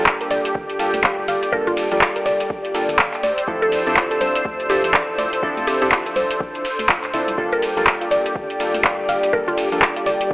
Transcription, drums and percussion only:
0.06 kick loud
0.06 clap loud
0.06 shaker soft
0.21 closed hi-hat medium
0.31 open hi-hat loud
0.31 ride medium
0.31 shaker medium
0.45 closed hi-hat medium
0.45 shaker medium
0.55 kick loud
0.55 shaker soft
0.70 closed hi-hat soft
0.79 open hi-hat loud
0.79 ride medium
0.79 shaker loud
0.94 closed hi-hat medium
0.94 shaker medium
1.03 kick loud
1.03 clap loud
1.03 shaker soft
1.28 open hi-hat loud
1.28 ride medium
1.28 shaker medium
1.42 closed hi-hat medium
1.42 shaker medium
1.52 kick loud
1.52 shaker soft
1.67 closed hi-hat soft
1.77 open hi-hat loud
1.77 ride medium
1.77 shaker medium
1.92 open hi-hat medium
1.92 shaker medium
2.01 kick loud
2.01 clap loud
2.01 shaker soft
2.16 closed hi-hat medium
2.26 open hi-hat loud
2.26 ride medium
2.26 shaker medium
2.40 closed hi-hat medium
2.40 shaker medium
2.50 kick loud
2.50 shaker soft
2.65 closed hi-hat soft
2.74 open hi-hat loud
2.74 ride medium
2.74 shaker medium
2.89 closed hi-hat medium
2.89 shaker medium
2.99 kick loud
2.99 clap loud
2.99 shaker soft
3.14 clap soft
3.14 closed hi-hat soft
3.23 open hi-hat loud
3.23 ride medium
3.23 shaker medium
3.38 closed hi-hat medium
3.38 shaker medium
3.48 kick loud
3.48 shaker soft
3.62 closed hi-hat soft
3.72 open hi-hat loud
3.72 ride medium
3.72 shaker medium
3.87 open hi-hat medium
3.87 shaker medium
3.96 kick loud
3.96 clap loud
3.96 shaker soft
4.11 closed hi-hat medium
4.21 open hi-hat loud
4.21 ride medium
4.21 shaker medium
4.35 closed hi-hat medium
4.35 shaker medium
4.45 kick loud
4.45 shaker soft
4.60 closed hi-hat medium
4.70 open hi-hat loud
4.70 ride medium
4.70 shaker medium
4.84 closed hi-hat medium
4.84 shaker medium
4.94 kick loud
4.94 clap loud
4.94 shaker soft
5.18 open hi-hat loud
5.18 ride medium
5.18 shaker medium
5.32 closed hi-hat medium
5.32 shaker soft
5.43 kick loud
5.43 shaker soft
5.57 closed hi-hat soft
5.67 open hi-hat loud
5.67 ride medium
5.67 shaker medium
5.82 open hi-hat medium
5.82 shaker medium
5.91 kick loud
5.91 clap loud
5.91 shaker soft
6.06 closed hi-hat medium
6.16 open hi-hat loud
6.16 ride medium
6.16 shaker medium
6.31 closed hi-hat medium
6.31 shaker medium
6.40 kick loud
6.40 shaker soft
6.55 closed hi-hat medium
6.65 open hi-hat loud
6.65 ride medium
6.65 shaker medium
6.79 closed hi-hat medium
6.79 shaker soft
6.89 kick loud
6.89 clap loud
6.89 shaker soft
7.04 clap soft
7.04 closed hi-hat soft
7.13 open hi-hat loud
7.13 ride medium
7.13 shaker medium
7.28 closed hi-hat medium
7.28 shaker medium
7.38 kick loud
7.38 shaker soft
7.53 closed hi-hat soft
7.62 open hi-hat loud
7.62 ride medium
7.62 shaker medium
7.77 open hi-hat medium
7.77 shaker soft
7.87 kick loud
7.87 clap loud
7.87 shaker soft
8.01 closed hi-hat medium
8.11 open hi-hat loud
8.11 ride medium
8.11 shaker loud
8.25 closed hi-hat medium
8.25 shaker soft
8.36 kick loud
8.36 shaker soft
8.50 closed hi-hat medium
8.60 open hi-hat loud
8.60 ride medium
8.60 shaker loud
8.74 closed hi-hat medium
8.74 shaker medium
8.84 kick loud
8.84 clap loud
8.84 shaker soft
9.09 open hi-hat loud
9.09 ride medium
9.09 shaker loud
9.22 closed hi-hat medium
9.22 shaker medium
9.33 kick loud
9.33 shaker soft
9.48 closed hi-hat soft
9.58 open hi-hat loud
9.58 ride medium
9.58 shaker loud
9.72 open hi-hat medium
9.72 shaker medium
9.82 kick loud
9.82 clap loud
9.82 shaker soft
9.96 closed hi-hat medium
10.06 open hi-hat loud
10.06 ride medium
10.06 shaker loud
10.21 closed hi-hat medium
10.21 shaker medium
10.31 kick loud

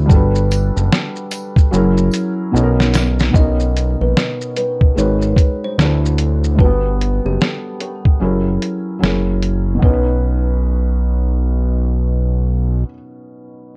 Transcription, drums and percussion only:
0.09 kick loud
0.09 shaker medium
0.35 shaker soft
0.51 closed hi-hat medium
0.51 tambourine medium
0.51 shaker soft
0.77 shaker soft
0.93 snare loud
0.93 shaker medium
1.16 shaker soft
1.31 closed hi-hat medium
1.31 tambourine medium
1.31 shaker soft
1.56 kick medium
1.56 shaker soft
1.73 shaker medium
1.97 shaker soft
2.11 closed hi-hat medium
2.11 tambourine soft
2.11 shaker medium
2.56 shaker medium
2.80 snare medium
2.80 shaker soft
2.94 snare medium
2.94 closed hi-hat medium
2.94 tambourine medium
2.94 shaker soft
3.19 snare medium
3.19 shaker soft
3.34 kick loud
3.34 shaker medium
3.60 shaker soft
3.77 closed hi-hat medium
3.77 shaker soft
4.17 snare loud
4.17 shaker medium
4.41 shaker soft
4.57 closed hi-hat medium
4.57 shaker soft
4.81 kick medium
4.98 shaker medium
5.22 shaker soft
5.36 kick medium
5.36 closed hi-hat medium
5.36 shaker soft
5.79 snare medium
5.79 shaker medium
6.05 shaker soft
6.18 closed hi-hat medium
6.18 shaker soft
6.44 shaker soft
6.59 kick loud
7.01 closed hi-hat medium
7.42 snare loud
7.80 closed hi-hat soft
8.05 kick medium
8.62 closed hi-hat medium
9.04 snare medium
9.43 closed hi-hat medium
9.82 kick medium

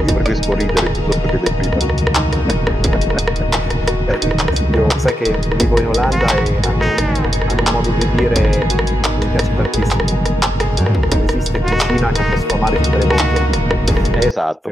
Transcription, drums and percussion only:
0.08 kick loud
0.08 cross-stick soft
0.08 closed hi-hat medium
0.26 cross-stick medium
0.26 closed hi-hat soft
0.43 closed hi-hat medium
0.52 cross-stick soft
0.60 closed hi-hat soft
0.69 cross-stick soft
0.78 clap loud
0.78 closed hi-hat medium
0.86 cross-stick medium
0.95 closed hi-hat soft
1.12 cross-stick soft
1.12 closed hi-hat medium
1.29 cross-stick medium
1.46 cross-stick medium
1.46 closed hi-hat medium
1.64 closed hi-hat soft
1.73 cross-stick soft
1.81 closed hi-hat medium
1.90 cross-stick soft
1.98 closed hi-hat soft
2.07 cross-stick medium
2.15 clap loud
2.15 closed hi-hat medium
2.33 cross-stick soft
2.33 closed hi-hat soft
2.50 cross-stick soft
2.50 closed hi-hat medium
2.67 kick medium
2.67 cross-stick medium
2.84 kick loud
2.84 closed hi-hat medium
2.93 cross-stick medium
3.01 closed hi-hat soft
3.10 cross-stick soft
3.19 closed hi-hat medium
3.27 cross-stick medium
3.36 closed hi-hat soft
3.53 cross-stick soft
3.53 clap loud
3.53 closed hi-hat medium
3.70 cross-stick medium
3.70 closed hi-hat soft
3.88 cross-stick medium
3.88 closed hi-hat medium
4.14 cross-stick medium
4.22 closed hi-hat medium
4.31 cross-stick medium
4.39 clap medium
4.39 closed hi-hat soft
4.48 cross-stick medium
4.56 closed hi-hat medium
4.74 cross-stick medium
4.91 cross-stick medium
4.91 clap loud
4.91 closed hi-hat medium
5.08 cross-stick medium
5.08 closed hi-hat soft
5.25 closed hi-hat medium
5.34 cross-stick medium
5.43 closed hi-hat soft
5.52 cross-stick medium
5.60 kick loud
5.60 cross-stick medium
5.60 closed hi-hat medium
5.77 cross-stick medium
5.77 closed hi-hat soft
5.94 closed hi-hat medium
6.03 cross-stick medium
6.12 closed hi-hat soft
6.21 cross-stick medium
6.29 clap loud
6.29 closed hi-hat medium
6.38 cross-stick medium
6.46 closed hi-hat soft
6.64 cross-stick soft
6.64 closed hi-hat medium
6.81 cross-stick medium
6.98 cross-stick medium
6.98 closed hi-hat medium
7.15 closed hi-hat soft
7.24 cross-stick medium
7.33 closed hi-hat medium
7.41 cross-stick medium
7.50 closed hi-hat soft
7.59 cross-stick medium
7.67 clap loud
7.67 closed hi-hat medium
7.84 closed hi-hat soft
8.01 cross-stick soft
8.01 closed hi-hat medium
8.19 kick medium
8.19 cross-stick medium
8.36 kick loud
8.36 closed hi-hat medium
8.45 cross-stick medium
8.53 closed hi-hat soft
8.62 cross-stick soft
8.70 closed hi-hat medium
8.79 cross-stick medium
8.87 closed hi-hat soft
9.04 cross-stick soft
9.04 clap loud
9.04 closed hi-hat medium
9.22 cross-stick soft
9.22 closed hi-hat soft
9.39 cross-stick medium
9.39 closed hi-hat medium
9.65 cross-stick medium
9.74 closed hi-hat medium
9.82 cross-stick soft
9.91 clap medium
9.91 closed hi-hat soft
10.00 cross-stick medium
10.08 closed hi-hat medium
10.25 cross-stick soft
10.25 closed hi-hat soft
10.43 cross-stick soft
10.43 clap loud
10.43 closed hi-hat medium
10.60 cross-stick medium
10.60 closed hi-hat soft
10.77 closed hi-hat medium
10.86 cross-stick soft
10.95 kick medium
11.03 cross-stick soft
11.12 kick loud
11.12 cross-stick medium
11.12 closed hi-hat medium
11.29 cross-stick medium
11.29 closed hi-hat soft
11.46 closed hi-hat medium
11.55 cross-stick soft
11.68 closed hi-hat soft
11.72 cross-stick medium
11.81 clap loud
11.81 closed hi-hat medium
11.90 cross-stick medium
11.98 closed hi-hat soft
12.15 cross-stick soft
12.15 closed hi-hat medium
12.33 cross-stick soft
12.50 cross-stick medium
12.50 closed hi-hat medium
12.67 closed hi-hat soft
12.76 cross-stick soft
12.84 closed hi-hat medium
12.93 cross-stick soft
13.02 closed hi-hat soft
13.10 cross-stick medium
13.19 clap loud
13.19 closed hi-hat medium
13.36 cross-stick medium
13.36 closed hi-hat soft
13.53 cross-stick soft
13.53 closed hi-hat medium
13.71 kick medium
13.71 cross-stick medium
13.88 kick loud
13.88 closed hi-hat medium
13.97 cross-stick medium
14.05 closed hi-hat soft
14.14 cross-stick medium
14.22 closed hi-hat medium

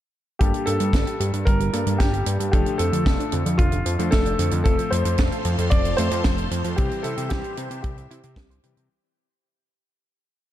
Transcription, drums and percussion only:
0.41 kick loud
0.41 closed hi-hat medium
0.54 closed hi-hat soft
0.67 closed hi-hat medium
0.80 closed hi-hat medium
0.93 kick medium
0.93 snare loud
0.93 closed hi-hat medium
1.07 closed hi-hat soft
1.20 closed hi-hat medium
1.33 closed hi-hat medium
1.47 kick loud
1.47 closed hi-hat medium
1.60 closed hi-hat soft
1.73 closed hi-hat medium
1.87 closed hi-hat medium
2.00 kick loud
2.00 snare loud
2.00 closed hi-hat medium
2.14 closed hi-hat soft
2.26 closed hi-hat loud
2.40 closed hi-hat medium
2.53 kick loud
2.53 closed hi-hat medium
2.66 closed hi-hat soft
2.79 closed hi-hat loud
2.93 closed hi-hat medium
3.06 kick loud
3.06 snare loud
3.06 closed hi-hat medium
3.20 closed hi-hat soft
3.32 closed hi-hat medium
3.46 closed hi-hat medium
3.59 kick loud
3.59 closed hi-hat medium
3.72 closed hi-hat soft
3.86 closed hi-hat loud
3.99 closed hi-hat medium
4.12 kick loud
4.12 snare loud
4.12 closed hi-hat medium
4.26 closed hi-hat soft
4.39 closed hi-hat loud
4.51 closed hi-hat medium
4.65 kick loud
4.65 closed hi-hat medium
4.79 closed hi-hat soft
4.92 closed hi-hat loud
5.05 closed hi-hat medium
5.18 kick loud
5.18 snare loud
5.18 closed hi-hat medium
5.32 closed hi-hat soft
5.45 closed hi-hat medium
5.58 closed hi-hat medium
5.71 kick loud
5.71 closed hi-hat medium
5.85 closed hi-hat soft
5.98 closed hi-hat loud
6.11 closed hi-hat medium
6.24 kick loud
6.24 snare loud
6.24 closed hi-hat medium
6.38 closed hi-hat soft
6.51 closed hi-hat loud
6.64 closed hi-hat medium
6.78 kick loud
6.78 closed hi-hat medium
6.91 closed hi-hat soft
7.04 closed hi-hat medium
7.17 closed hi-hat medium
7.30 kick loud
7.30 snare loud
7.30 closed hi-hat medium
7.44 closed hi-hat soft
7.57 closed hi-hat loud
7.71 closed hi-hat medium
7.84 kick loud
7.84 closed hi-hat medium
7.98 closed hi-hat soft
8.11 closed hi-hat medium
8.23 closed hi-hat medium
8.36 kick loud
8.36 snare loud
8.36 closed hi-hat medium
8.51 closed hi-hat soft
8.63 closed hi-hat medium
8.77 closed hi-hat medium

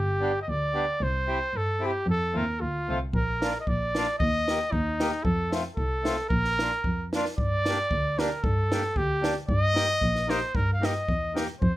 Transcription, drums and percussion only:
3.13 kick medium
3.42 snare medium
3.67 kick medium
3.95 snare medium
4.20 kick medium
4.48 snare medium
4.73 kick medium
5.00 snare medium
5.25 kick medium
5.52 snare medium
5.77 kick soft
6.05 snare medium
6.30 kick medium
6.45 snare soft
6.59 snare medium
6.84 kick medium
7.13 snare medium
7.25 snare soft
7.38 kick medium
7.66 snare medium
7.91 kick medium
8.19 snare medium
8.44 kick medium
8.72 snare medium
8.96 kick medium
9.24 snare medium
9.49 kick medium
9.76 snare medium
10.01 kick medium
10.15 snare soft
10.30 snare medium
10.55 kick medium
10.83 snare medium
11.09 kick medium
11.37 snare medium
11.62 kick medium

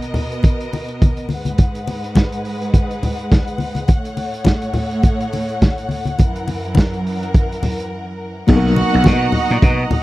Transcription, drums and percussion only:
0.02 closed hi-hat soft
0.14 open hi-hat medium
0.14 low conga medium
0.32 closed hi-hat soft
0.43 kick loud
0.43 closed hi-hat medium
0.43 muted conga soft
0.60 closed hi-hat soft
0.73 open hi-hat medium
0.73 muted conga medium
0.88 closed hi-hat soft
1.02 kick loud
1.02 closed hi-hat medium
1.02 high conga medium
1.17 closed hi-hat soft
1.29 open hi-hat medium
1.29 high conga medium
1.45 closed hi-hat medium
1.45 high conga medium
1.58 kick loud
1.58 closed hi-hat medium
1.58 muted conga soft
1.75 closed hi-hat soft
1.87 open hi-hat medium
1.87 muted conga medium
2.04 closed hi-hat soft
2.15 kick medium
2.15 snare loud
2.15 closed hi-hat medium
2.15 high conga medium
2.32 closed hi-hat soft
2.45 open hi-hat medium
2.62 closed hi-hat soft
2.74 kick loud
2.74 closed hi-hat medium
2.91 closed hi-hat soft
3.03 open hi-hat medium
3.03 muted conga soft
3.03 low conga medium
3.19 closed hi-hat soft
3.32 kick loud
3.32 snare medium
3.32 closed hi-hat medium
3.32 high conga medium
3.47 closed hi-hat soft
3.58 open hi-hat medium
3.58 high conga medium
3.75 closed hi-hat medium
3.75 high conga medium
3.88 kick loud
3.88 closed hi-hat medium
3.88 muted conga medium
4.05 closed hi-hat soft
4.17 open hi-hat medium
4.17 muted conga medium
4.34 closed hi-hat soft
4.45 kick medium
4.45 snare medium
4.45 closed hi-hat medium
4.45 high conga medium
4.62 closed hi-hat soft
4.74 open hi-hat medium
4.74 low conga medium
4.91 closed hi-hat soft
5.03 kick loud
5.03 closed hi-hat medium
5.03 muted conga soft
5.20 closed hi-hat soft
5.33 open hi-hat medium
5.33 muted conga medium
5.49 closed hi-hat soft
5.62 kick loud
5.62 snare medium
5.62 closed hi-hat medium
5.62 high conga medium
5.78 closed hi-hat soft
5.89 open hi-hat medium
5.89 high conga medium
6.05 closed hi-hat soft
6.05 high conga medium
6.19 kick loud
6.19 closed hi-hat medium
6.19 muted conga medium
6.36 closed hi-hat soft
6.48 open hi-hat medium
6.48 muted conga medium
6.65 closed hi-hat soft
6.75 kick medium
6.75 snare loud
6.75 closed hi-hat medium
6.75 high conga medium
6.93 closed hi-hat soft
7.07 open hi-hat medium
7.23 closed hi-hat soft
7.34 kick loud
7.34 closed hi-hat medium
7.52 closed hi-hat soft
7.63 open hi-hat medium
7.63 muted conga medium
7.63 low conga medium
7.80 closed hi-hat soft
8.48 kick loud
8.48 crash medium
8.48 muted conga medium
8.66 snare soft
8.76 open hi-hat medium
8.76 muted conga medium
8.94 closed hi-hat soft
9.04 kick loud
9.04 snare loud
9.04 closed hi-hat medium
9.04 high conga medium
9.32 open hi-hat medium
9.32 low conga medium
9.50 closed hi-hat medium
9.62 kick loud
9.62 closed hi-hat medium
9.91 open hi-hat medium
9.91 muted conga medium
9.91 low conga medium

